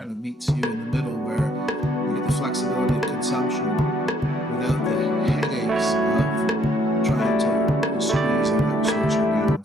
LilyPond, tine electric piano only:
\new Staff \with { instrumentName = "Tine electric piano" } { \time 4/4 \key e \dorian \tempo 4 = 100 r1 | r1 | <a e' fis' cis''>4. <a e' fis' cis''>2~ <a e' fis' cis''>8 | <a e' g' d''>4. <a e' g' d''>4~ <a e' g' d''>16 <a e' g' e''>4~ <a e' g' e''>16 | }